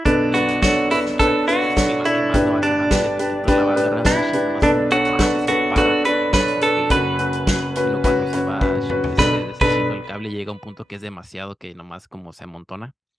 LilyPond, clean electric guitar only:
\new Staff \with { instrumentName = "Clean electric guitar" } { \time 4/4 \key b \minor \tempo 4 = 105 d'8 fis'8 fis'8 e'8 a'8 fis'4 e'8~ | e'8 d'2 r8 e'4 | d'8 fis'4 fis'8 fis'8 b'8 b'8 a'8 | b'2.~ b'8 r8 |
b'16 r8 b'8 r2 r8. | }